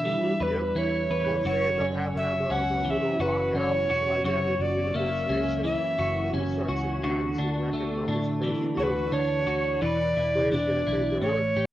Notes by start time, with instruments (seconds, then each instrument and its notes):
Already playing: picked electric bass B2, clean electric guitar E3 D4 E4 B4, recorder E5
0.05 clean electric guitar G3
0.40 picked electric bass E2, clean electric guitar B4, recorder B4
0.75 picked electric bass E2, clean electric guitar E4, recorder C#5
1.10 picked electric bass E2, clean electric guitar B4
1.45 picked electric bass F#1, clean electric guitar F#2 F#4, recorder C#5
1.80 picked electric bass F#1, clean electric guitar C#4
2.15 picked electric bass F#1, recorder E5
2.50 picked electric bass C#2, clean electric guitar C#4, recorder F#5
2.85 clean electric guitar E3, recorder F#5
2.90 recorder E5
3.20 picked electric bass F#1, clean electric guitar F#4, recorder B4
3.54 picked electric bass F#1, clean electric guitar C#4, recorder C#5
3.89 picked electric bass E1, clean electric guitar F#4
4.24 picked electric bass F#1, clean electric guitar F#2 F#4, recorder C#5
4.59 picked electric bass F#1, recorder D5
4.94 picked electric bass F#1, clean electric guitar A#3, recorder E5
5.29 picked electric bass C#2, clean electric guitar C#4
5.64 clean electric guitar E3, recorder E5
5.99 picked electric bass F#1, clean electric guitar F#4
6.34 picked electric bass F#1, clean electric guitar C#4
6.68 picked electric bass C#2, clean electric guitar F#4
7.03 picked electric bass D2, clean electric guitar D3 F#4
7.38 picked electric bass D2, clean electric guitar D4
7.73 picked electric bass D2, clean electric guitar A3
8.08 picked electric bass A2, clean electric guitar D4
8.43 clean electric guitar E3
8.77 picked electric bass D2, clean electric guitar F#4, recorder C#5
8.83 recorder B4
9.12 picked electric bass D2, clean electric guitar D4, recorder C#5
9.47 picked electric bass D2, clean electric guitar F#4
9.82 picked electric bass E1, clean electric guitar E3 B4, recorder D5
10.17 picked electric bass E1, clean electric guitar E4
10.52 picked electric bass E1, clean electric guitar D4, recorder D5
10.87 picked electric bass B1, clean electric guitar E4
11.21 picked electric bass A1, clean electric guitar A2, recorder C#5
11.56 picked electric bass A1, clean electric guitar G4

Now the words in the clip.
hmm Yep. Yeah. Once they end up having uh, the the little lockout and shit like that, the, the renegotiation, then you start seeing now you see record numbers, crazy deals now. Players getting paid their Well, worth.